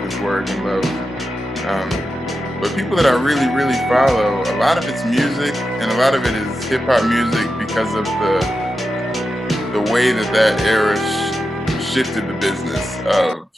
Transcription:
Already playing: B2 D#3 F#3 B3 D#4 B4
0.07 B1 F#3 B3 D#4
0.11 closed hi-hat, tambourine
0.44 B1, closed hi-hat
0.81 B2 D#3 F#3 B3 D#4, snare, closed hi-hat, tambourine
1.16 B1 D#3 F#3 B3 D#4, closed hi-hat, tambourine
1.37 tambourine
1.54 D#2 F#3 B3 D#4, closed hi-hat
1.90 E1 E3 G3 B3 E4, kick, closed hi-hat, tambourine
1.94 G3 E4
2.10 tambourine
2.26 E1 G3 B3 E4, closed hi-hat, tambourine
2.45 tambourine
2.63 E1, closed hi-hat
2.97 E3 G3 B3 E4, kick, closed hi-hat, tambourine
3.01 snare
3.17 tambourine
3.33 E1 E3 G3 B3 E4 F#5, closed hi-hat
3.70 E1 G3 B3 E4, closed hi-hat, tambourine
4.07 B1 B2 D#3 F#3 B3 D#4, kick, closed hi-hat, tambourine
4.26 tambourine
4.43 B1 F#3 B3 D#4 D5, closed hi-hat, tambourine
4.80 B1 D5, closed hi-hat
5.15 B2 D#3 F#3 B3 D#4 B4, snare, closed hi-hat, tambourine
5.52 B1 D#3 F#3 B3 D#4, closed hi-hat, tambourine
5.71 tambourine
5.88 B1 F#3 B3 D#4, closed hi-hat
6.23 E1 E3 G3 B3 E4 B4, kick, closed hi-hat, tambourine
6.43 tambourine
6.60 E1 G3 B3 E4, closed hi-hat, tambourine
6.96 E1 E6, closed hi-hat
7.32 E3 G3 B3 E4 D6, snare, closed hi-hat, tambourine
7.68 E1 E3 G3 B3 E4 B5, closed hi-hat, tambourine
7.87 tambourine
8.04 E1 G3 B3 E4 A5, closed hi-hat
8.41 B1 B2 D#3 F#3 B3 D#4 B4 F#5, kick, closed hi-hat, tambourine
8.60 tambourine
8.77 B1 F#3 B3 D#4 D5, closed hi-hat, tambourine
9.14 B1 B4, closed hi-hat
9.48 B2 D#3 F#3 B3 D#4 A4, snare, closed hi-hat, tambourine
9.84 B1 D#3 F#3 B3 D#4 F#4, closed hi-hat, tambourine
10.05 tambourine
10.20 B1 F#3 B3 D#4 G4, closed hi-hat
10.58 E1 E3 G3 B3 E4, kick, closed hi-hat, tambourine
10.93 E1 G3 B3 E4, closed hi-hat, tambourine
11.12 tambourine
11.30 E1, closed hi-hat, tambourine
11.65 E3 G3 B3 E4, kick, snare, closed hi-hat, tambourine
12.02 E1 E3 G3 B3 E4, closed hi-hat
12.38 E1 G3 B3 E4, closed hi-hat
12.59 tambourine
12.73 B1 B2 D#3 F#3 B3 D#4 B4 D#5, kick, closed hi-hat, tambourine
12.94 tambourine
13.09 F#3 B3 D#4 F#5, closed hi-hat
13.29 tambourine

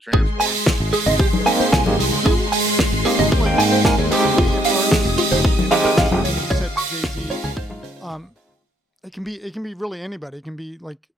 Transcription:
0.13 G#1 G#3 G#4 C6, kick
0.40 G#5, open hi-hat
0.66 kick, snare
0.80 G#1
0.93 G#4, open hi-hat
1.06 G#1 D#5, low conga
1.19 G4, kick
1.33 high conga
1.46 A#3 C4 D#4 G#5, open hi-hat
1.60 C5, muted fingered electric bass stroke
1.72 C2 G#5, kick, snare
1.86 G#1 A#3 C4 D#4 G4 G#4, high conga
1.99 C2 G#4, open hi-hat
2.12 low conga
2.26 G#1 G#4, kick
2.52 G#5, open hi-hat
2.79 kick, snare
2.92 G#1
3.05 A#3 C4 D#4 G4 G#4, open hi-hat
3.19 G#1 D#5, low conga
3.32 D#2 G4, kick
3.45 A#3 C4 D#4 G5
3.58 G#2 G#5, open hi-hat
3.72 C5
3.85 A#3 C4 D#4 A#4 G#5, kick, snare
3.98 D#2 G#4
4.11 G#3 C4 D#4 G4 G#4, open hi-hat
4.25 low conga
4.38 F1 F4 D#6, kick
4.64 F5, open hi-hat
4.91 kick, snare
5.05 F1
5.18 F4, open hi-hat
5.32 F1 C5, low conga
5.45 D#4, kick
5.59 high conga
5.71 G#3 C4 D#4 G4 F5, open hi-hat
5.85 A#4, muted fingered electric bass stroke
5.97 G#1 F5, kick, snare
6.11 F1 G#3 C4 D#4 F4 G4, high conga
6.24 C#2 C#5 F5, open hi-hat
6.37 low conga
6.50 C#2 C#5, kick
6.77 C#6, open hi-hat
7.04 kick, snare
7.17 C#2
7.30 G#3 C4 D#4 F4 C#5, open hi-hat
7.44 C#2 G#5, low conga
7.57 G#2 C5, kick
7.70 G#3 D#4 F4, high conga
7.83 C#3 C5, open hi-hat
7.96 C5
8.09 G#3 C4 D#4 A#4 C#6, kick, snare
8.23 G#2 F5
8.35 G#3 C4 D#4 F4 C#5, open hi-hat
8.49 G5, low conga

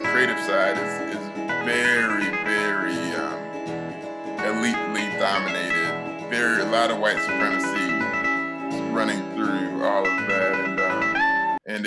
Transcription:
0.03 E2 B2 E3 G#3 D4 E4
0.26 E3 G#3 D4 E4
0.39 E3 G#3 D4 E4
0.62 E3 G#3 D4 E4
0.75 E2 B2 E3 G#3 D4 E4
0.98 E3 G#3 D4 E4
1.11 E3 G#3 D4 E4
1.35 E3 G#3 D4 E4
1.48 E2 B2 E3 G#3 D4 E4 B4
1.61 G#4
1.71 E3 G#3 D4 E4
1.84 E3 G#3 D4 E4 B4
1.97 G#4
2.08 E3 G#3 D4 E4
2.21 E2 B2 E3 G#3 D4 E4 B4
2.33 G#4
2.43 E3 G#3 D4 E4
2.57 E3 G#3 D4 E4
2.79 E3 G#3 D4 E4
2.93 E2 B2 E3 G#3 D4 E4
3.15 E3 G#3 D4 E4
3.29 E3 G#3 D4 E4
3.53 E3 G#3 D4 E4
3.66 E2 B2 E3 G#3 D4 E4
3.89 E3 G#3 D4 E4
4.01 E3 G#3 D4 E4
4.24 E3 G#3 D4 E4
4.37 E2 B2 E3 G#3 D4 E4 F#4
4.61 E3 G#3 D4 E4
4.74 E3 G#3 D4 E4 G#4
4.98 E3 G#3 D4 E4 B4
5.10 E2 B2 E3 G#3 D4 E4
5.33 E3 G#3 D4 E4 C#5
5.47 E3 G#3 D4 E4 E5
5.69 E3 G#3 D4 E4 E5
5.83 E2 B2 E3 G#3 D4 E4
6.05 E3 G#3 D4 E4
6.19 E3 G#3 D4 E4
6.42 E3 G#3 D4 E4
6.54 E2 B2 E3 G#3 D4 E4
6.77 E3 G#3 D4 E4
6.90 E3 G#3 D4 E4
7.13 E3 G#3 D4 E4 E5
7.27 A2 E3 G3 C#4 E4 B4
7.40 E5
7.50 G3 C#4 E4 E5
7.63 E3 G3 C#4 E4 B4
7.76 E5
7.86 G3 C#4 E4 E5
8.00 A2 E3 G3 C#4 E4 B4
8.13 E5
8.23 G3 C#4 E4 E5
8.35 E3 G3 C#4
8.58 G3 C#4 E4
8.70 A2 E3 G3 C#4 E4
8.94 G3 C#4 E4
9.07 E3 G3 C#4 E4
9.30 G3 C#4 E4
9.43 A2 E3 G3 C#4 E4
9.67 G3 C#4 E4
9.81 E3 G3 C#4 E4
10.04 G3 C#4 E4 E5
10.18 A2 E3 G3 C#4 E4 B4
10.29 E5
10.41 G3 C#4 E4 E5
10.53 E3 G3 C#4 E4 B4
10.65 E5
10.77 G3 C#4 E4 E5
10.90 A2 E3 G3 C#4 E4 B4
11.02 E5
11.13 G3 C#4 E4 A5
11.26 E3 G3 C#4 E4
11.49 G3 C#4 E4

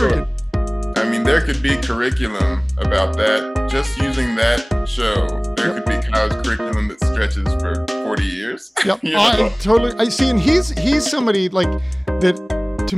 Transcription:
0.09 F1 G#3 F4 D#5, kick, closed hi-hat
0.38 closed hi-hat
0.53 G#1 G#3 F4 D#5, kick
0.67 closed hi-hat
0.83 closed hi-hat
0.96 G#3 F4 D#5, snare, closed hi-hat
1.25 A#1 A#3 F4 D#5, closed hi-hat
1.40 closed hi-hat
1.54 snare, closed hi-hat
1.69 C2 A#3 F4 D#5, kick, cross-stick
1.82 snare, closed hi-hat
2.12 A#1, closed hi-hat
2.40 C2 C4 G4 D#5, kick, closed hi-hat
2.69 closed hi-hat
2.84 D#2 C4 G4 D#5, kick
2.98 closed hi-hat
3.13 closed hi-hat
3.27 C4 G4 D#5, closed hi-hat
3.55 G#1 C4 G#4 D#5, closed hi-hat
3.71 G#4, closed hi-hat
3.84 A#4, closed hi-hat
4.00 A#1 C4 G#4 D#5, kick, cross-stick
4.13 snare, closed hi-hat
4.42 G#1, closed hi-hat
4.57 snare
4.71 F1 G#3 F4 D#5, kick, closed hi-hat
5.00 closed hi-hat
5.15 G#1 G#3 F4 D#5, kick
5.29 closed hi-hat
5.44 closed hi-hat
5.58 G#3 F4 D#5, snare, closed hi-hat
5.86 A#1 A#3 F4 D#5, closed hi-hat
6.02 closed hi-hat
6.15 snare, closed hi-hat
6.30 C2 A#3 F4 D#5, kick, cross-stick
6.44 snare, closed hi-hat
6.59 A#3 F4 D#5
6.73 A#1, closed hi-hat
7.02 C2 C4 G4 D#5, kick, closed hi-hat
7.31 closed hi-hat
7.46 D#2 C4 G4 D#5, kick
7.60 closed hi-hat
7.75 closed hi-hat
7.88 C4 G4 D#5, snare, closed hi-hat
8.17 kick, snare
9.32 F1 G#3 F4 D#5, closed hi-hat, crash, high bongo
9.61 closed hi-hat
9.77 F1 G#3 F4 D#5, high bongo
9.90 closed hi-hat
10.06 closed hi-hat
10.19 C2 G#3 F4 D#5 F5, snare, closed hi-hat
10.48 A#1 A#3 F4 D#5, closed hi-hat, high bongo
10.63 closed hi-hat
10.77 D#5, snare, closed hi-hat, high bongo
10.92 A#3 F4 D#5, cross-stick
11.06 D#5, snare, closed hi-hat
11.20 high bongo
11.34 closed hi-hat, low bongo
11.63 C2 G3 D#4 C5, closed hi-hat, high bongo
11.92 closed hi-hat
12.07 C2 G3 D#4 C5, high bongo
12.21 closed hi-hat
12.37 closed hi-hat
12.50 G1 G3 D#4 C5 D#5, closed hi-hat
12.78 G#1 G#3 D#4 C5, closed hi-hat, high bongo

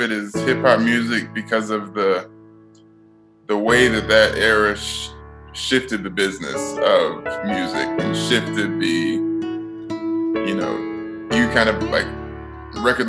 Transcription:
0.34 A2 E3 A3 E4 C#5
3.67 D2 A2 A3 F#4 D5
6.54 D4 G#4 C#5
6.77 A4 D5
7.26 B4 E5
7.49 C#5 F#5
7.53 E4
7.74 E5 A5
7.97 A2 E3 A3 E4 F#4 C#5
8.47 E4
9.42 F#4
9.90 E4
10.34 A3 E4 C#5
10.61 G#4
11.30 D2 A2 A3 F#4 A4 D5
11.81 F#4
12.76 G#4

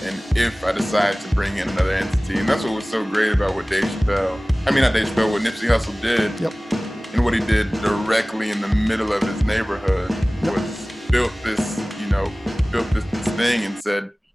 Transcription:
0.11 ride
0.31 kick
0.45 ride
0.79 snare, ride
0.99 snare
1.12 ride
1.32 kick
1.45 ride
1.67 snare
1.78 kick, ride
2.00 snare
2.13 kick, ride
2.35 snare
2.48 snare, ride
2.67 ride
2.80 ride
3.14 ride
3.34 kick
3.48 ride
3.68 ride
3.82 snare, ride
4.02 kick
4.16 ride
4.49 kick, ride
4.70 snare
4.82 kick, ride
5.04 snare
5.17 snare, open hi-hat
5.36 ride
5.49 ride
5.69 kick
5.83 ride
6.16 snare, ride
6.37 ride
6.51 ride
6.71 snare, ride
6.84 ride
7.04 ride
7.18 kick, ride
7.39 snare
7.52 kick, ride
7.73 snare
7.86 snare, ride
8.06 ride
8.20 ride
8.53 ride
8.72 kick
8.87 ride
9.07 ride
9.21 snare, ride
9.41 kick
9.55 ride
9.88 kick, ride
10.10 snare
10.22 kick, ride
10.43 snare
10.56 snare, open hi-hat
10.76 ride
10.90 ride
11.10 kick
11.25 ride
11.57 snare, ride
11.78 snare
11.91 ride
12.11 kick
12.25 ride
12.46 snare
12.59 kick, ride
12.78 snare
12.92 kick, ride
13.13 snare
13.25 snare, ride
13.46 ride
13.58 ride

